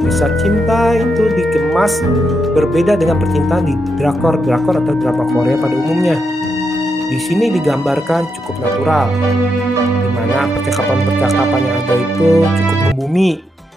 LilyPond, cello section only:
\new Staff \with { instrumentName = "Cello section" } { \clef bass \time 4/4 \key b \major \tempo 4 = 55 e,4 r4 f,4 fis,4 | b,4 r4 fis,4 r4 | \key g \major b4. d'2 e'8 | }